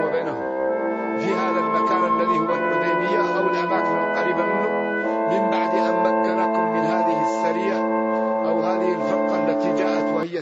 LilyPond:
<<
  \new Staff \with { instrumentName = "Flute" } { \time 4/4 \key a \minor \tempo 4 = 46 c''4 c'''4 b''4.~ b''16 r16 | a''2. r4 | }
  \new Staff \with { instrumentName = "Oboe" } { \time 4/4 \key a \minor r8 a'4 a'8 b'8 b'8 b'8 b'8 | c''8 c''4 c''4 c''4 c''8 | }
  \new Staff \with { instrumentName = "Clarinet" } { \time 4/4 \key a \minor r8 e'4 e'8 f'8 f'8 e'8 e'8 | e'8 e'4 e'4 e'8 d'4 | }
  \new Staff \with { instrumentName = "French horn" } { \time 4/4 \key a \minor r8 a4 a8 f8 f8 gis8 gis8 | a8 a4 a4 a4 a8 | }
  \new Staff \with { instrumentName = "Bassoon" } { \clef bass \time 4/4 \key a \minor c,4 c,4 d,4 e,4 | a,4 a,4 a,4 a,4 | }
>>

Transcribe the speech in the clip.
وبينهم في هذا المكان الذي هو الحديبية أو الأماكن القريبة منه من بعد أن مكنكم من هذه السرية أو هذه الفرقة التي جاءت وهي